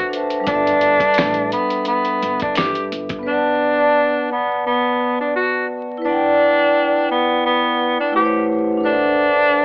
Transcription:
0.00 0.11 E5 medium
0.00 0.12 F#5 medium
0.09 0.42 D4 soft
0.09 0.46 A4 soft
0.09 0.47 B4 soft
0.13 0.48 C5 soft
0.13 0.49 E5 soft
0.13 0.49 A5 medium
0.13 closed hi-hat medium
0.30 closed hi-hat soft
0.40 3.19 G3 medium
0.40 3.21 D4 medium
0.47 0.98 G1 medium
0.47 1.48 D4 loud
0.47 3.23 A4 medium
0.47 kick loud
0.47 closed hi-hat medium
0.51 3.22 B4 medium
0.51 3.26 E5 medium
0.67 closed hi-hat medium
0.81 closed hi-hat medium
1.00 kick medium
1.00 closed hi-hat medium
1.14 closed hi-hat medium
1.18 1.50 A1 loud
1.18 finger snap medium
1.18 snare loud
1.34 closed hi-hat soft
1.52 1.84 B3 medium
1.52 closed hi-hat medium
1.70 closed hi-hat medium
1.85 2.38 B3 medium
1.85 closed hi-hat medium
2.05 closed hi-hat soft
2.23 2.55 G1 medium
2.23 closed hi-hat medium
2.40 2.56 D4 medium
2.40 kick medium
2.40 closed hi-hat soft
2.55 2.89 G2 medium
2.55 2.88 G4 medium
2.55 finger snap medium
2.55 snare loud
2.55 closed hi-hat medium
2.75 closed hi-hat soft
2.92 3.24 G1 medium
2.92 closed hi-hat medium
3.09 kick medium
3.09 closed hi-hat soft
3.19 5.98 B3 medium
3.19 6.00 B4 medium
3.26 4.27 D4 loud
3.26 6.01 D5 medium
3.26 6.03 F#5 medium
3.34 6.05 A5 medium
4.32 4.63 B3 medium
4.66 5.17 B3 medium
5.20 5.34 D4 medium
5.36 5.67 F#4 medium
5.98 8.07 E4 medium
5.98 8.09 B4 medium
6.05 7.06 D4 loud
6.05 8.11 D5 medium
6.05 8.12 F#5 medium
6.13 8.14 G5 medium
7.11 7.42 B3 medium
7.46 7.96 B3 medium
8.00 8.14 D4 medium
8.11 8.83 A3 medium
8.11 8.83 E4 medium
8.11 8.84 F#5 medium
8.16 8.47 G4 medium
8.16 8.85 G4 medium
8.16 8.82 B4 medium
8.16 8.24 C5 medium
8.25 8.90 C#5 medium
8.77 9.64 D4 medium
8.77 9.64 A4 medium
8.84 9.64 D4 loud
8.84 9.64 B4 medium
8.84 9.64 C5 medium
8.90 9.64 E5 medium
8.90 9.64 F#5 medium

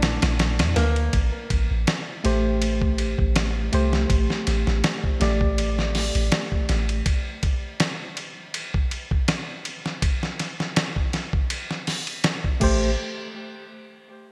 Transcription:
0.00 0.19 A#1 loud
0.00 0.73 A#2 medium
0.00 0.73 A3 medium
0.00 1.15 A3 medium
0.00 0.73 D4 medium
0.00 1.15 D4 medium
0.00 0.74 E4 medium
0.00 1.15 E4 medium
0.00 1.15 A4 medium
0.00 0.74 D5 medium
0.00 snare loud
0.00 ride medium
0.22 0.61 A#1 loud
0.22 snare loud
0.22 ride medium
0.39 snare loud
0.39 ride medium
0.59 0.74 F2 loud
0.59 snare loud
0.59 ride medium
0.76 1.09 D2 medium
0.76 1.11 A#3 loud
0.76 snare soft
0.76 ride medium
0.96 ride soft
1.13 1.31 A1 medium
1.13 kick loud
1.13 ride medium
1.50 1.68 A1 medium
1.50 kick medium
1.50 ride medium
1.71 1.85 A1 medium
1.87 snare loud
1.87 ride medium
2.24 3.15 A1 loud
2.24 3.68 A3 medium
2.24 3.69 G4 medium
2.24 3.69 C5 medium
2.24 ride medium
2.62 ride medium
2.82 kick loud
2.98 ride medium
3.19 3.69 A1 medium
3.19 kick loud
3.36 snare loud
3.36 ride medium
3.72 4.06 C2 medium
3.72 5.16 A3 medium
3.72 5.17 G4 medium
3.72 5.17 C5 medium
3.72 ride medium
3.93 snare medium
4.10 4.27 A1 loud
4.10 kick loud
4.10 ride medium
4.30 snare soft
4.47 4.65 A1 medium
4.47 snare soft
4.47 ride medium
4.67 4.82 A1 medium
4.67 snare soft
4.84 snare loud
4.84 ride medium
5.04 kick medium
5.20 6.11 A1 loud
5.20 7.04 A3 medium
5.20 7.04 G4 medium
5.20 7.04 D5 medium
5.20 snare soft
5.20 ride medium
5.41 kick medium
5.58 ride medium
5.79 snare soft
5.95 snare soft
5.95 open hi-hat medium
6.15 6.30 A1 loud
6.15 ride soft
6.32 snare loud
6.32 ride medium
6.52 kick medium
6.69 7.02 A1 medium
6.69 snare soft
6.69 ride medium
6.89 ride soft
7.06 kick loud
7.06 ride medium
7.43 kick loud
7.43 ride medium
7.80 snare loud
7.80 ride medium
8.17 ride medium
8.54 ride medium
8.74 kick loud
8.91 ride medium
9.11 kick loud
9.28 snare loud
9.28 ride medium
9.65 ride medium
9.86 snare medium
10.02 kick loud
10.02 ride medium
10.23 snare soft
10.39 snare soft
10.39 ride medium
10.60 snare soft
10.76 snare loud
10.76 ride medium
10.96 kick medium
11.13 snare soft
11.13 ride medium
11.33 kick loud
11.50 ride medium
11.71 snare soft
11.87 snare soft
11.87 open hi-hat medium
12.07 ride soft
12.24 snare loud
12.24 ride medium
12.44 kick medium
12.60 12.96 A1 loud
12.60 12.89 A3 medium
12.60 12.90 G4 medium
12.60 12.91 C5 loud
12.60 kick loud
12.60 crash medium

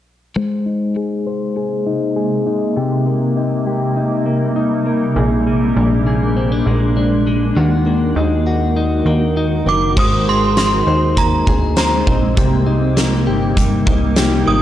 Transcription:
0.35 2.74 C3 medium
0.35 2.74 G#3 medium
0.35 2.76 G#3 medium
0.35 7.52 A#3 medium
0.35 1.26 C5 medium
0.66 1.86 D#4 soft
0.97 1.55 G#4 soft
1.27 3.10 C5 medium
1.57 2.15 G#4 soft
1.86 2.46 D#4 soft
2.16 2.77 G#4 medium
2.47 3.36 D#4 soft
2.76 5.16 C3 medium
2.76 5.15 C3 medium
2.76 5.15 G3 medium
2.76 5.15 D#4 medium
2.76 3.66 G4 medium
3.07 4.26 A#3 soft
3.37 3.95 D#4 soft
3.67 5.17 G4 medium
3.96 4.55 D#4 soft
4.26 4.86 A#3 medium
4.56 5.22 D#4 medium
4.86 5.47 A#3 soft
5.16 5.73 A#1 loud
5.16 7.57 A#2 medium
5.16 7.54 G#3 medium
5.16 7.54 D4 medium
5.16 6.05 G#4 medium
5.47 6.66 G#3 soft
5.76 6.63 A#1 loud
5.76 6.36 D4 soft
6.07 7.57 G#4 medium
6.37 6.52 C4 medium
6.52 6.95 D4 soft
6.66 7.52 A#1 medium
6.66 7.26 G#3 soft
6.97 7.63 D4 soft
7.27 7.63 G#3 soft
7.56 8.14 D#2 loud
7.56 9.97 D#3 medium
7.56 9.95 D#3 medium
7.56 9.94 D#4 medium
7.56 9.94 F#4 medium
7.56 8.46 F#4 medium
7.56 9.94 A#4 medium
7.86 9.06 A#3 medium
8.16 9.02 D#2 loud
8.16 8.76 D#4 medium
8.47 10.03 F#4 medium
8.76 9.37 D#4 soft
9.05 9.63 D#2 medium
9.05 9.67 A#3 medium
9.37 10.56 D#4 medium
9.66 9.95 F#1 medium
9.66 10.30 A#3 soft
9.66 9.99 D6 medium
9.97 10.83 G#1 loud
9.97 12.37 G#3 medium
9.97 12.35 G#3 medium
9.97 14.61 A#3 medium
9.97 12.35 C4 medium
9.97 10.87 C5 medium
9.97 10.29 D#6 medium
9.97 kick loud
9.97 crash medium
10.27 11.46 G#4 medium
10.27 10.57 C6 medium
10.57 12.07 D#4 medium
10.57 11.19 C6 medium
10.57 snare medium
10.57 closed hi-hat medium
10.87 11.44 D#2 medium
10.87 11.76 C5 medium
11.17 12.96 A#3 medium
11.17 11.77 A#5 medium
11.17 kick medium
11.17 closed hi-hat medium
11.47 12.04 D2 medium
11.47 12.37 G#4 medium
11.47 kick medium
11.76 13.00 C5 medium
11.76 12.19 A#5 medium
11.76 snare loud
11.76 closed hi-hat medium
12.07 12.35 A#1 medium
12.07 12.66 D#4 soft
12.07 kick medium
12.37 13.29 C2 medium
12.37 14.61 C3 medium
12.37 14.61 G3 medium
12.37 14.61 D#4 medium
12.37 13.26 G4 medium
12.37 kick loud
12.37 closed hi-hat medium
12.66 13.85 D#4 medium
12.97 14.46 A#3 medium
12.97 snare medium
12.97 closed hi-hat medium
13.27 13.84 G1 loud
13.27 14.15 G4 medium
13.57 14.61 G3 medium
13.57 kick medium
13.57 closed hi-hat medium
13.86 14.44 C2 medium
13.86 14.61 D#4 medium
13.86 kick medium
14.16 14.61 G4 medium
14.16 snare loud
14.16 closed hi-hat medium
14.46 14.61 G#1 medium
14.46 14.61 A#3 medium
14.46 14.61 D#6 medium

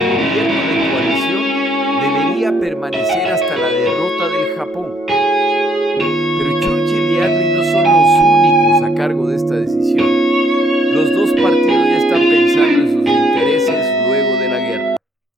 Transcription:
0.00 2.24 G#3 medium
0.00 0.14 A#3 medium
0.00 2.24 E4 medium
0.00 0.15 F#4 medium
0.00 2.24 F#4 medium
0.00 2.24 A#4 medium
0.18 0.45 C#4 medium
0.18 0.46 E4 medium
0.49 0.76 C#4 medium
0.49 0.77 E4 medium
0.79 1.06 C#4 medium
0.79 1.07 E4 medium
1.10 2.27 C#4 loud
2.29 2.59 A#3 medium
2.29 2.59 F4 medium
2.29 2.59 G4 medium
2.29 2.59 D5 medium
2.60 5.94 A3 medium
2.60 5.94 E4 medium
2.60 5.94 F#4 medium
2.60 5.94 C#5 medium
2.94 3.09 E5 medium
3.09 3.22 F#5 medium
3.26 3.41 E5 medium
3.41 3.54 C#5 medium
3.57 3.84 B4 medium
3.87 4.44 C#5 medium
5.09 5.97 G#4 medium
5.96 9.62 D#3 medium
5.96 9.62 B3 medium
5.96 9.62 F4 medium
5.96 9.62 C#5 medium
6.01 6.59 C#5 medium
6.63 7.20 C#5 medium
7.23 7.81 E5 medium
7.85 8.13 G#5 medium
8.16 8.74 G#5 medium
9.66 13.31 B3 medium
9.66 13.31 C#4 medium
9.66 13.31 D#4 medium
9.66 13.32 F4 medium
10.00 11.32 C#5 loud
11.38 11.66 B4 medium
11.69 12.12 G#4 medium
12.15 12.73 F4 loud
13.07 13.35 G#4 medium
13.33 13.65 A3 medium
13.33 13.65 C#4 medium
13.33 13.65 G4 medium
13.33 13.65 B4 medium
13.38 13.66 B4 medium
13.65 14.97 G#3 medium
13.65 14.97 C4 medium
13.65 14.97 F#4 medium
13.65 14.97 E5 medium
13.65 14.97 A#5 medium

